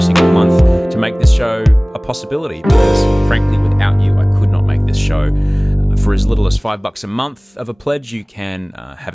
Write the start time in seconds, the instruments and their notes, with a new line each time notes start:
Already playing: analog synth bass F2, grand piano F3 C4 E4 G4 A4
0.15 grand piano F3 C4 E4 G4 A4, clap
0.59 kick
1.23 kick
1.66 kick
2.64 grand piano G3 D4
2.69 analog synth bass G1, grand piano F4 A4, kick, crash
2.75 grand piano A#4 C5